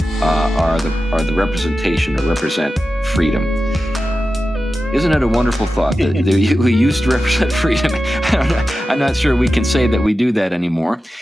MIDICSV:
0, 0, Header, 1, 5, 480
1, 0, Start_track
1, 0, Time_signature, 4, 2, 24, 8
1, 0, Tempo, 789474
1, 6117, End_track
2, 0, Start_track
2, 0, Title_t, "Alto saxophone"
2, 0, Program_c, 0, 65
2, 5, Note_on_c, 0, 69, 91
2, 443, Note_on_c, 0, 70, 64
2, 452, Note_off_c, 0, 69, 0
2, 486, Note_on_c, 0, 71, 91
2, 496, Note_off_c, 0, 70, 0
2, 966, Note_on_c, 0, 69, 89
2, 975, Note_off_c, 0, 71, 0
2, 1325, Note_on_c, 0, 71, 102
2, 1334, Note_off_c, 0, 69, 0
2, 1685, Note_on_c, 0, 73, 109
2, 1695, Note_off_c, 0, 71, 0
2, 2403, Note_off_c, 0, 73, 0
2, 2408, Note_on_c, 0, 76, 116
2, 2771, Note_on_c, 0, 71, 97
2, 2780, Note_off_c, 0, 76, 0
2, 2885, Note_off_c, 0, 71, 0
2, 2889, Note_on_c, 0, 73, 97
2, 3340, Note_off_c, 0, 73, 0
2, 4088, Note_on_c, 0, 71, 99
2, 4568, Note_on_c, 0, 75, 104
2, 4577, Note_off_c, 0, 71, 0
2, 4808, Note_on_c, 0, 73, 104
2, 4817, Note_off_c, 0, 75, 0
2, 5284, Note_off_c, 0, 73, 0
2, 5286, Note_on_c, 0, 71, 101
2, 5739, Note_off_c, 0, 71, 0
2, 5768, Note_on_c, 0, 73, 100
2, 6117, Note_off_c, 0, 73, 0
2, 6117, End_track
3, 0, Start_track
3, 0, Title_t, "Tine electric piano"
3, 0, Program_c, 1, 4
3, 0, Note_on_c, 1, 57, 66
3, 0, Note_on_c, 1, 61, 59
3, 8, Note_on_c, 1, 64, 63
3, 19, Note_on_c, 1, 80, 77
3, 95, Control_c, 1, 64, 127
3, 1888, Note_off_c, 1, 57, 0
3, 1894, Note_off_c, 1, 61, 0
3, 1899, Note_off_c, 1, 64, 0
3, 1905, Note_off_c, 1, 80, 0
3, 1906, Note_on_c, 1, 57, 71
3, 1917, Note_on_c, 1, 61, 61
3, 1929, Note_on_c, 1, 64, 61
3, 1940, Note_on_c, 1, 68, 78
3, 3569, Note_off_c, 1, 57, 0
3, 3574, Note_off_c, 1, 61, 0
3, 3580, Note_off_c, 1, 64, 0
3, 3586, Note_off_c, 1, 68, 0
3, 3587, Note_on_c, 1, 57, 83
3, 3599, Note_on_c, 1, 61, 72
3, 3608, Control_c, 1, 64, 0
3, 3610, Note_on_c, 1, 63, 77
3, 3622, Note_on_c, 1, 65, 74
3, 3650, Note_off_c, 1, 65, 0
3, 3660, Note_on_c, 1, 66, 88
3, 3711, Control_c, 1, 64, 127
3, 5489, Note_off_c, 1, 57, 0
3, 5495, Note_off_c, 1, 61, 0
3, 5501, Note_off_c, 1, 63, 0
3, 5526, Note_off_c, 1, 66, 0
3, 5747, Note_on_c, 1, 56, 68
3, 5758, Note_on_c, 1, 59, 66
3, 5768, Control_c, 1, 64, 0
3, 5769, Note_on_c, 1, 63, 64
3, 5781, Note_on_c, 1, 66, 74
3, 5862, Control_c, 1, 64, 127
3, 6117, Note_off_c, 1, 56, 0
3, 6117, Note_off_c, 1, 59, 0
3, 6117, Note_off_c, 1, 63, 0
3, 6117, Note_off_c, 1, 66, 0
3, 6117, End_track
4, 0, Start_track
4, 0, Title_t, "808-style bass"
4, 0, Program_c, 2, 38
4, 0, Note_on_c, 2, 30, 108
4, 345, Note_off_c, 2, 30, 0
4, 358, Note_on_c, 2, 30, 108
4, 959, Note_on_c, 2, 37, 101
4, 968, Note_off_c, 2, 30, 0
4, 1079, Note_on_c, 2, 30, 92
4, 1088, Note_off_c, 2, 37, 0
4, 1193, Note_off_c, 2, 30, 0
4, 1200, Note_on_c, 2, 33, 104
4, 1430, Note_off_c, 2, 33, 0
4, 1680, Note_on_c, 2, 30, 105
4, 1910, Note_off_c, 2, 30, 0
4, 1919, Note_on_c, 2, 30, 114
4, 2265, Note_off_c, 2, 30, 0
4, 2279, Note_on_c, 2, 30, 106
4, 3095, Note_off_c, 2, 30, 0
4, 3121, Note_on_c, 2, 30, 109
4, 3361, Note_on_c, 2, 32, 91
4, 3370, Note_off_c, 2, 30, 0
4, 3588, Note_off_c, 2, 32, 0
4, 3601, Note_on_c, 2, 42, 105
4, 4176, Note_off_c, 2, 42, 0
4, 4199, Note_on_c, 2, 35, 97
4, 5015, Note_off_c, 2, 35, 0
4, 5040, Note_on_c, 2, 35, 102
4, 5270, Note_off_c, 2, 35, 0
4, 5520, Note_on_c, 2, 35, 102
4, 5751, Note_off_c, 2, 35, 0
4, 5760, Note_on_c, 2, 37, 113
4, 6106, Note_off_c, 2, 37, 0
4, 6117, End_track
5, 0, Start_track
5, 0, Title_t, "Drums"
5, 0, Note_on_c, 9, 36, 118
5, 0, Note_on_c, 9, 42, 72
5, 0, Note_on_c, 9, 49, 99
5, 59, Note_off_c, 9, 42, 0
5, 60, Note_off_c, 9, 36, 0
5, 60, Note_off_c, 9, 49, 0
5, 359, Note_on_c, 9, 36, 91
5, 367, Note_on_c, 9, 37, 75
5, 419, Note_off_c, 9, 36, 0
5, 427, Note_off_c, 9, 37, 0
5, 483, Note_on_c, 9, 42, 68
5, 485, Note_on_c, 9, 39, 112
5, 544, Note_off_c, 9, 42, 0
5, 546, Note_off_c, 9, 39, 0
5, 721, Note_on_c, 9, 42, 71
5, 782, Note_off_c, 9, 42, 0
5, 956, Note_on_c, 9, 42, 57
5, 1017, Note_off_c, 9, 42, 0
5, 1199, Note_on_c, 9, 36, 86
5, 1260, Note_off_c, 9, 36, 0
5, 1326, Note_on_c, 9, 37, 89
5, 1387, Note_off_c, 9, 37, 0
5, 1434, Note_on_c, 9, 42, 62
5, 1444, Note_on_c, 9, 39, 119
5, 1495, Note_off_c, 9, 42, 0
5, 1505, Note_off_c, 9, 39, 0
5, 1680, Note_on_c, 9, 36, 97
5, 1681, Note_on_c, 9, 42, 73
5, 1741, Note_off_c, 9, 36, 0
5, 1742, Note_off_c, 9, 42, 0
5, 1919, Note_on_c, 9, 42, 76
5, 1920, Note_on_c, 9, 36, 115
5, 1980, Note_off_c, 9, 36, 0
5, 1980, Note_off_c, 9, 42, 0
5, 2279, Note_on_c, 9, 36, 92
5, 2286, Note_on_c, 9, 37, 73
5, 2340, Note_off_c, 9, 36, 0
5, 2347, Note_off_c, 9, 37, 0
5, 2404, Note_on_c, 9, 42, 67
5, 2406, Note_on_c, 9, 39, 114
5, 2465, Note_off_c, 9, 42, 0
5, 2467, Note_off_c, 9, 39, 0
5, 2643, Note_on_c, 9, 42, 66
5, 2703, Note_off_c, 9, 42, 0
5, 2879, Note_on_c, 9, 42, 59
5, 2940, Note_off_c, 9, 42, 0
5, 3120, Note_on_c, 9, 36, 86
5, 3181, Note_off_c, 9, 36, 0
5, 3248, Note_on_c, 9, 37, 89
5, 3308, Note_off_c, 9, 37, 0
5, 3354, Note_on_c, 9, 42, 62
5, 3364, Note_on_c, 9, 39, 117
5, 3415, Note_off_c, 9, 42, 0
5, 3425, Note_off_c, 9, 39, 0
5, 3601, Note_on_c, 9, 36, 106
5, 3602, Note_on_c, 9, 42, 71
5, 3661, Note_off_c, 9, 36, 0
5, 3663, Note_off_c, 9, 42, 0
5, 3839, Note_on_c, 9, 42, 79
5, 3900, Note_off_c, 9, 42, 0
5, 4200, Note_on_c, 9, 36, 92
5, 4207, Note_on_c, 9, 37, 72
5, 4260, Note_off_c, 9, 36, 0
5, 4267, Note_off_c, 9, 37, 0
5, 4323, Note_on_c, 9, 42, 73
5, 4325, Note_on_c, 9, 39, 110
5, 4384, Note_off_c, 9, 42, 0
5, 4386, Note_off_c, 9, 39, 0
5, 4562, Note_on_c, 9, 42, 71
5, 4622, Note_off_c, 9, 42, 0
5, 4798, Note_on_c, 9, 42, 58
5, 4859, Note_off_c, 9, 42, 0
5, 5040, Note_on_c, 9, 36, 91
5, 5101, Note_off_c, 9, 36, 0
5, 5167, Note_on_c, 9, 37, 89
5, 5228, Note_off_c, 9, 37, 0
5, 5274, Note_on_c, 9, 42, 59
5, 5284, Note_on_c, 9, 39, 112
5, 5334, Note_off_c, 9, 42, 0
5, 5345, Note_off_c, 9, 39, 0
5, 5521, Note_on_c, 9, 36, 90
5, 5522, Note_on_c, 9, 42, 72
5, 5581, Note_off_c, 9, 36, 0
5, 5583, Note_off_c, 9, 42, 0
5, 5758, Note_on_c, 9, 42, 74
5, 5760, Note_on_c, 9, 36, 127
5, 5819, Note_off_c, 9, 42, 0
5, 5821, Note_off_c, 9, 36, 0
5, 6117, End_track
0, 0, End_of_file